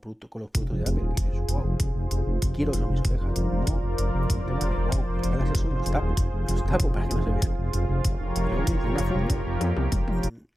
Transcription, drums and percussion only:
0.55 kick, closed hi-hat
0.86 closed hi-hat
1.17 kick, closed hi-hat
1.49 closed hi-hat
1.80 kick, closed hi-hat
2.11 closed hi-hat
2.42 kick, closed hi-hat
2.73 closed hi-hat
3.05 kick, closed hi-hat
3.36 closed hi-hat
3.67 kick, closed hi-hat
3.98 closed hi-hat
4.30 kick, closed hi-hat
4.61 closed hi-hat
4.92 kick, closed hi-hat
5.24 closed hi-hat
5.55 kick, closed hi-hat
5.86 closed hi-hat
6.17 kick, closed hi-hat
6.49 closed hi-hat
6.80 kick, closed hi-hat
7.11 closed hi-hat
7.42 kick, closed hi-hat
7.73 closed hi-hat
8.05 kick, closed hi-hat
8.36 closed hi-hat
8.67 kick, closed hi-hat
8.98 closed hi-hat
9.30 kick, closed hi-hat
9.61 closed hi-hat, high tom
9.77 high tom
9.92 kick, closed hi-hat, mid tom
10.08 mid tom
10.23 closed hi-hat

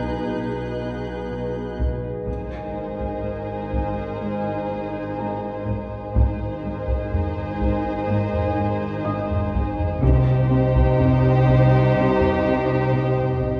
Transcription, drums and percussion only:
1.79 taiko
2.27 taiko
3.00 taiko
3.73 taiko
5.67 taiko
6.16 taiko
6.88 taiko
7.13 taiko low
7.61 taiko
8.33 taiko low
9.30 taiko low
9.54 taiko
9.79 taiko low
10.04 taiko
10.76 taiko
11.00 taiko low
11.48 taiko
12.21 taiko low
13.18 taiko low
13.41 taiko

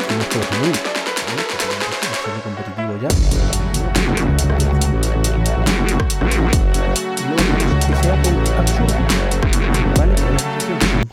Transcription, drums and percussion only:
0.10 snare
0.21 snare
0.31 snare, closed hi-hat
0.43 snare, closed hi-hat
0.53 snare
0.64 snare
0.74 snare, closed hi-hat
0.85 snare
0.96 snare
1.07 snare
1.17 snare, closed hi-hat
1.28 snare
1.39 snare
1.50 snare
1.60 snare, closed hi-hat
1.71 snare
1.81 snare
1.92 snare
2.03 snare, closed hi-hat
2.14 snare, closed hi-hat
3.10 kick, closed hi-hat, crash
3.31 closed hi-hat
3.53 closed hi-hat
3.74 closed hi-hat
3.96 snare, closed hi-hat
4.17 cross-stick, closed hi-hat
4.39 closed hi-hat
4.50 cross-stick
4.60 closed hi-hat
4.81 closed hi-hat
5.03 closed hi-hat
5.24 closed hi-hat
5.46 closed hi-hat
5.67 snare, closed hi-hat
5.89 closed hi-hat
6.00 kick, cross-stick
6.10 closed hi-hat
6.21 cross-stick
6.31 cross-stick, closed hi-hat
6.53 kick, closed hi-hat
6.74 closed hi-hat
6.96 closed hi-hat
7.17 closed hi-hat
7.39 snare, closed hi-hat
7.60 cross-stick, closed hi-hat
7.81 closed hi-hat
7.93 cross-stick
8.03 closed hi-hat
8.24 closed hi-hat
8.46 closed hi-hat
8.67 closed hi-hat
8.89 closed hi-hat
9.10 snare, closed hi-hat
9.31 closed hi-hat
9.43 kick, cross-stick
9.53 closed hi-hat
9.64 cross-stick
9.74 cross-stick, closed hi-hat
9.96 kick, closed hi-hat
10.17 closed hi-hat
10.39 closed hi-hat
10.60 closed hi-hat
10.81 snare, closed hi-hat

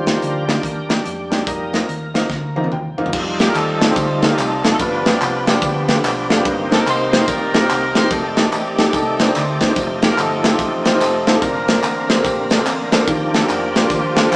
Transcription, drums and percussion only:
0.07 snare, closed hi-hat
0.22 closed hi-hat
0.49 snare, closed hi-hat
0.63 kick, closed hi-hat
0.90 snare, closed hi-hat
1.06 closed hi-hat
1.32 snare, closed hi-hat
1.47 kick, closed hi-hat
1.73 snare, closed hi-hat
1.89 closed hi-hat
2.15 snare, closed hi-hat
2.30 kick, snare
2.56 high tom
2.64 high tom
2.72 mid tom
2.98 floor tom
3.06 floor tom
3.13 kick, crash, tambourine
3.39 snare, ride, tambourine
3.55 clap, ride, tambourine
3.81 snare, ride, tambourine
3.96 kick, ride, tambourine
4.22 snare, ride, tambourine
4.38 clap, ride, tambourine
4.64 snare, ride, tambourine
4.79 kick, ride, tambourine
5.06 snare, ride, tambourine
5.21 clap, ride, tambourine
5.47 snare, ride, tambourine
5.62 kick, ride, tambourine
5.88 snare, ride, tambourine
6.04 clap, ride, tambourine
6.30 snare, ride, tambourine
6.45 kick, ride, tambourine
6.72 snare, ride, tambourine
6.87 clap, ride, tambourine
7.13 snare, ride, tambourine
7.28 kick, ride, tambourine
7.54 snare, ride, tambourine
7.70 clap, ride, tambourine
7.95 snare, ride, tambourine
8.11 kick, ride, tambourine
8.37 snare, ride, tambourine
8.52 clap, ride, tambourine
8.79 snare, ride, tambourine
8.93 kick, ride, tambourine
9.19 snare, ride, tambourine
9.35 clap, ride, tambourine
9.61 kick, snare, ride, tambourine
9.76 kick, ride, tambourine
10.02 snare, ride, tambourine
10.18 clap, ride, tambourine
10.44 snare, ride, tambourine
10.59 kick, ride, tambourine
10.85 snare, ride, tambourine
11.01 clap, ride, tambourine
11.27 snare, ride, tambourine
11.42 kick, ride, tambourine
11.68 snare, ride, tambourine
11.84 clap, ride, tambourine
12.10 snare, ride, tambourine
12.25 kick, ride, tambourine
12.50 snare, ride, tambourine
12.66 clap, ride, tambourine
12.92 snare, ride, tambourine
13.07 kick, ride, tambourine
13.34 snare, ride, tambourine
13.49 clap, ride, tambourine
13.75 snare, ride, tambourine
13.90 kick, ride, tambourine
14.16 snare, ride, tambourine
14.32 ride

